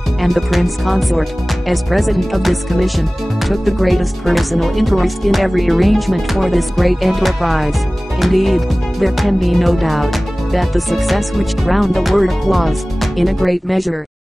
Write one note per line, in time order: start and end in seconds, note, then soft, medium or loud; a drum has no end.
0.00 1.94 B4 medium
0.00 1.94 D#6 medium
0.06 0.17 B1 loud
0.06 0.75 B3 medium
0.06 0.75 D#4 medium
0.06 0.75 F#4 medium
0.06 0.75 G#4 medium
0.06 1.96 F#5 medium
0.06 1.96 G#5 medium
0.06 kick loud
0.06 closed hi-hat medium
0.18 0.29 B1 medium
0.30 closed hi-hat medium
0.42 0.53 B1 medium
0.42 closed hi-hat medium
0.54 0.65 B1 loud
0.54 kick loud
0.54 clap loud
0.54 closed hi-hat medium
0.66 closed hi-hat medium
0.78 0.89 B1 medium
0.78 1.95 B3 medium
0.78 1.95 D#4 medium
0.78 1.95 F#4 medium
0.78 1.95 B4 loud
0.78 closed hi-hat medium
0.89 1.01 B1 medium
0.89 closed hi-hat medium
1.02 1.13 B1 loud
1.02 kick loud
1.02 closed hi-hat medium
1.14 1.25 B1 medium
1.26 closed hi-hat medium
1.38 1.49 B1 medium
1.38 closed hi-hat medium
1.50 1.61 B1 loud
1.50 kick loud
1.50 clap loud
1.50 closed hi-hat medium
1.74 1.85 B1 medium
1.74 closed hi-hat medium
1.86 1.97 B1 medium
1.86 closed hi-hat medium
1.98 2.09 A1 loud
1.98 2.67 A3 medium
1.98 2.67 C#4 medium
1.98 2.67 E4 medium
1.98 2.67 A4 loud
1.98 3.88 C#5 medium
1.98 3.88 E5 medium
1.98 3.88 A5 medium
1.98 3.88 E6 medium
1.98 kick loud
1.98 closed hi-hat medium
2.10 2.21 A1 medium
2.10 closed hi-hat medium
2.22 closed hi-hat medium
2.34 2.45 A1 medium
2.34 closed hi-hat medium
2.46 2.57 A1 medium
2.46 kick loud
2.46 clap loud
2.46 closed hi-hat medium
2.58 closed hi-hat medium
2.70 2.81 A1 medium
2.70 2.83 A3 loud
2.70 2.83 C#4 medium
2.70 2.83 E4 medium
2.70 2.83 B4 loud
2.70 closed hi-hat medium
2.82 2.93 A1 medium
2.82 closed hi-hat medium
2.94 3.05 A1 loud
2.94 kick loud
2.94 closed hi-hat medium
3.06 3.17 A1 medium
3.06 closed hi-hat medium
3.18 3.87 A3 medium
3.18 3.87 C#4 medium
3.18 3.87 E4 medium
3.18 3.87 A4 loud
3.18 closed hi-hat medium
3.30 3.41 A2 medium
3.30 closed hi-hat medium
3.42 3.53 E1 loud
3.42 kick loud
3.42 clap loud
3.42 closed hi-hat medium
3.54 closed hi-hat medium
3.66 3.77 A1 medium
3.66 closed hi-hat medium
3.78 3.89 A1 medium
3.78 closed hi-hat medium
3.90 4.01 F#1 loud
3.90 4.59 A3 medium
3.90 5.80 A3 medium
3.90 4.59 C#4 medium
3.90 4.59 F#4 medium
3.90 3.98 F#4 medium
3.90 4.59 G#4 medium
3.90 5.80 F#5 medium
3.90 9.62 G#5 medium
3.90 5.80 C#6 medium
3.90 kick loud
3.90 closed hi-hat medium
4.02 4.13 F#1 medium
4.14 closed hi-hat medium
4.26 4.37 F#1 medium
4.26 4.34 D#4 medium
4.26 closed hi-hat medium
4.38 4.49 F#1 loud
4.38 kick loud
4.38 clap loud
4.38 closed hi-hat medium
4.50 closed hi-hat medium
4.62 4.73 F#1 medium
4.62 5.79 A3 medium
4.62 5.79 C#4 medium
4.62 4.70 D#4 medium
4.62 5.79 F#4 medium
4.62 5.79 A4 loud
4.62 closed hi-hat medium
4.74 4.85 F#1 medium
4.74 closed hi-hat medium
4.86 4.97 F#1 loud
4.86 kick loud
4.86 closed hi-hat medium
4.98 5.09 F#1 medium
4.98 5.06 F#4 medium
5.10 closed hi-hat medium
5.22 5.33 F#1 medium
5.22 closed hi-hat medium
5.34 5.45 F#1 loud
5.34 5.42 F#4 medium
5.34 kick loud
5.34 clap loud
5.34 closed hi-hat medium
5.58 5.69 F#1 medium
5.58 closed hi-hat medium
5.70 5.81 F#1 medium
5.70 5.78 A4 medium
5.70 closed hi-hat medium
5.82 5.93 E1 loud
5.82 6.51 B3 medium
5.82 6.51 D#4 medium
5.82 6.51 E4 medium
5.82 6.51 G#4 loud
5.82 9.62 B4 medium
5.82 9.62 D#6 medium
5.82 kick loud
5.82 closed hi-hat medium
5.94 6.05 E1 medium
5.94 6.02 G#4 medium
6.06 closed hi-hat medium
6.18 6.29 E1 medium
6.18 6.26 G#4 medium
6.18 closed hi-hat medium
6.30 6.41 E1 loud
6.30 kick loud
6.30 clap loud
6.30 closed hi-hat medium
6.42 6.50 G#4 medium
6.42 closed hi-hat medium
6.54 6.65 E1 medium
6.54 6.67 B3 medium
6.54 6.67 D#4 medium
6.54 6.67 E4 medium
6.54 6.67 B4 loud
6.54 closed hi-hat medium
6.66 6.77 E1 medium
6.66 closed hi-hat medium
6.78 6.89 E1 loud
6.78 6.86 F#4 medium
6.78 kick loud
6.78 closed hi-hat medium
6.90 7.01 E1 medium
7.02 7.64 E4 medium
7.02 closed hi-hat medium
7.14 7.25 E1 medium
7.14 closed hi-hat medium
7.26 7.37 E1 loud
7.26 kick loud
7.26 clap loud
7.26 closed hi-hat medium
7.50 7.61 E1 medium
7.50 closed hi-hat medium
7.62 7.73 E1 medium
7.62 closed hi-hat medium
7.74 7.85 B1 loud
7.74 8.43 B3 medium
7.74 8.43 D#4 medium
7.74 8.43 F#4 medium
7.74 8.43 G#4 medium
7.74 7.82 G#4 loud
7.74 9.64 F#5 medium
7.74 kick loud
7.74 closed hi-hat medium
7.86 7.97 B1 medium
7.97 closed hi-hat medium
8.10 8.21 B1 medium
8.10 8.18 D#4 medium
8.10 closed hi-hat medium
8.21 8.33 B1 loud
8.21 kick loud
8.21 clap loud
8.21 closed hi-hat medium
8.34 closed hi-hat medium
8.46 8.57 B1 medium
8.46 9.63 B3 medium
8.46 8.54 D#4 medium
8.46 9.63 D#4 medium
8.46 9.63 F#4 medium
8.46 9.63 B4 medium
8.46 closed hi-hat medium
8.58 8.69 B1 medium
8.58 closed hi-hat medium
8.70 8.81 B1 loud
8.70 kick loud
8.70 closed hi-hat medium
8.82 8.93 B1 medium
8.82 8.90 G#4 medium
8.94 closed hi-hat medium
9.06 9.17 B1 medium
9.06 closed hi-hat medium
9.18 9.29 B1 loud
9.18 9.26 G#4 medium
9.18 kick loud
9.18 clap loud
9.18 closed hi-hat medium
9.42 9.53 B1 medium
9.42 closed hi-hat medium
9.54 9.65 B1 medium
9.54 9.62 B4 medium
9.54 closed hi-hat medium
9.66 9.77 A1 loud
9.66 10.35 A3 medium
9.66 10.35 C#4 medium
9.66 10.35 E4 medium
9.66 10.35 A4 loud
9.66 11.56 C#5 medium
9.66 11.56 E5 medium
9.66 11.56 A5 medium
9.66 11.56 E6 medium
9.66 kick loud
9.66 closed hi-hat medium
9.78 9.89 A1 medium
9.78 9.86 A4 medium
9.90 closed hi-hat medium
10.02 10.13 A1 medium
10.02 10.10 A4 medium
10.02 closed hi-hat medium
10.13 10.25 A1 loud
10.13 kick loud
10.13 clap loud
10.13 closed hi-hat medium
10.26 10.34 A4 medium
10.26 closed hi-hat medium
10.38 10.49 A1 medium
10.38 10.51 A3 loud
10.38 10.51 C#4 medium
10.38 10.51 E4 medium
10.38 10.51 B4 loud
10.38 closed hi-hat medium
10.50 10.61 A1 medium
10.50 closed hi-hat medium
10.62 10.73 A1 loud
10.62 10.70 B4 medium
10.62 kick loud
10.62 closed hi-hat medium
10.74 10.85 A1 medium
10.86 11.55 A3 medium
10.86 11.55 C#4 medium
10.86 11.55 E4 medium
10.86 11.55 A4 loud
10.86 11.48 C#5 loud
10.86 closed hi-hat medium
10.98 11.09 A1 medium
10.98 closed hi-hat medium
11.10 11.21 A1 medium
11.10 kick loud
11.10 clap loud
11.10 closed hi-hat medium
11.34 11.45 A1 medium
11.34 closed hi-hat medium
11.46 11.57 A1 medium
11.46 closed hi-hat medium
11.58 11.69 F#1 loud
11.58 12.27 A3 medium
11.58 13.45 A3 medium
11.58 12.27 C#4 medium
11.58 12.27 F#4 medium
11.58 11.66 F#4 medium
11.58 12.27 G#4 medium
11.58 13.45 F#5 medium
11.58 13.45 G#5 medium
11.58 13.45 C#6 medium
11.58 kick loud
11.58 closed hi-hat medium
11.70 11.81 F#1 medium
11.82 closed hi-hat medium
11.94 12.05 F#1 medium
11.94 12.02 D#4 medium
11.94 closed hi-hat medium
12.06 12.17 F#1 loud
12.06 kick loud
12.06 clap loud
12.06 closed hi-hat medium
12.18 closed hi-hat medium
12.30 12.41 F#1 medium
12.30 13.45 A3 medium
12.30 13.45 C#4 medium
12.30 12.38 D#4 medium
12.30 13.45 F#4 medium
12.30 13.45 A4 medium
12.30 closed hi-hat medium
12.42 12.53 F#1 medium
12.42 closed hi-hat medium
12.53 12.65 F#1 loud
12.53 kick loud
12.53 closed hi-hat medium
12.66 12.77 F#1 medium
12.66 12.74 F#4 medium
12.77 closed hi-hat medium
12.90 13.01 F#1 medium
12.90 closed hi-hat medium
13.02 13.13 F#1 loud
13.02 13.10 F#4 medium
13.02 kick loud
13.02 clap loud
13.02 closed hi-hat medium
13.26 13.37 F#1 medium
13.26 closed hi-hat medium
13.38 13.45 F#1 medium
13.38 13.45 A4 medium
13.38 closed hi-hat medium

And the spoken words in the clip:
and the prince consort, as president of this commission, took the greatest personal interest in every arrangement for this great enterprise. Indeed, there can be no doubt that the success which crowned the work was, in a great measure,